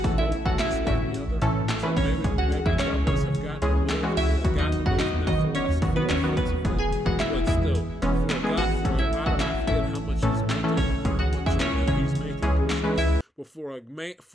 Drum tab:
HH |x-x-x-x-x-x-x-o-|x-x-x-x-x-x-x-o-|x-x-x-x-x-x-x-x-|x-x-x-x-x-x-x-o-|
CP |----x-------x---|----x-------x---|----x-------x---|----x-------x---|
SD |----o-------o---|----o-------o---|----o-------o---|----o-------o---|
BD |o--o--o-------o-|o--o--o---------|o--o--o---o---o-|o--o--o---------|

HH |x-x-x-x-x-x-x-o-|x-x-x-x-x-x-x-o-|
CP |----x-------x---|----x-------x---|
SD |----o-------o---|----o-------o---|
BD |o--o--o-------o-|o--o--o---------|